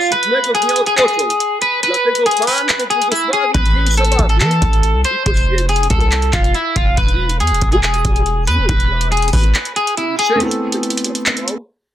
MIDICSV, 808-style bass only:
0, 0, Header, 1, 2, 480
1, 0, Start_track
1, 0, Key_signature, 0, "minor"
1, 0, Tempo, 428571
1, 132, Time_signature, 4, 2, 24, 8
1, 12971, End_track
2, 0, Start_track
2, 0, Title_t, "808-style bass"
2, 0, Program_c, 0, 38
2, 3971, Note_on_c, 0, 33, 115
2, 4663, Note_off_c, 0, 33, 0
2, 4692, Note_on_c, 0, 33, 98
2, 4932, Note_on_c, 0, 52, 100
2, 4949, Note_off_c, 0, 33, 0
2, 5160, Note_off_c, 0, 52, 0
2, 5172, Note_on_c, 0, 33, 107
2, 5531, Note_on_c, 0, 36, 98
2, 5548, Note_off_c, 0, 33, 0
2, 5646, Note_off_c, 0, 36, 0
2, 5892, Note_on_c, 0, 29, 117
2, 6583, Note_off_c, 0, 29, 0
2, 6611, Note_on_c, 0, 36, 100
2, 7072, Note_off_c, 0, 36, 0
2, 7092, Note_on_c, 0, 29, 108
2, 7322, Note_off_c, 0, 29, 0
2, 7570, Note_on_c, 0, 29, 104
2, 7802, Note_off_c, 0, 29, 0
2, 7811, Note_on_c, 0, 28, 110
2, 8292, Note_on_c, 0, 40, 97
2, 8309, Note_off_c, 0, 28, 0
2, 8412, Note_on_c, 0, 28, 102
2, 8429, Note_off_c, 0, 40, 0
2, 8526, Note_off_c, 0, 28, 0
2, 8531, Note_on_c, 0, 28, 100
2, 8992, Note_off_c, 0, 28, 0
2, 9013, Note_on_c, 0, 28, 102
2, 9493, Note_on_c, 0, 40, 98
2, 9509, Note_off_c, 0, 28, 0
2, 9612, Note_on_c, 0, 28, 98
2, 9629, Note_off_c, 0, 40, 0
2, 9726, Note_off_c, 0, 28, 0
2, 9732, Note_on_c, 0, 28, 119
2, 10423, Note_off_c, 0, 28, 0
2, 10452, Note_on_c, 0, 32, 105
2, 10692, Note_off_c, 0, 32, 0
2, 12971, End_track
0, 0, End_of_file